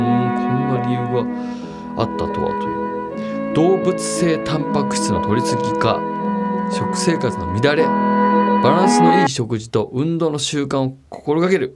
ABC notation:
X:1
M:3/4
L:1/8
Q:1/4=118
K:E
V:1 name="Violin"
F4 z2 | B6 | c6 | B6- |
B4- B z | B4 G2 |]
V:2 name="Harmonium"
z6 | z6 | z6 | z6 |
z6 | [G,EB]6 |]
V:3 name="Grand piano"
(3G,, D, B, (3D B D (3B, D, B, | (3E,, B, E (3G B G (3E B,, B, | (3A,, C E (3A c A (3E E, C | (3G,, B, E (3B E B (3E G, B, |
(3G,, B, F (3B F B (3F D, B, | (3E,, B,, B, (3E B E (3B E B,, |]
V:4 name="Cello" clef=bass
B,4- B, z | G,6 | E,6- | E,6 |
F,4- F, z | G,4 B, C |]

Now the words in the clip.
んこんな理由があったとはという。動物性タンパク質の取りすぎか食生活の乱れバランスのいい食事と運動の習慣を心がける。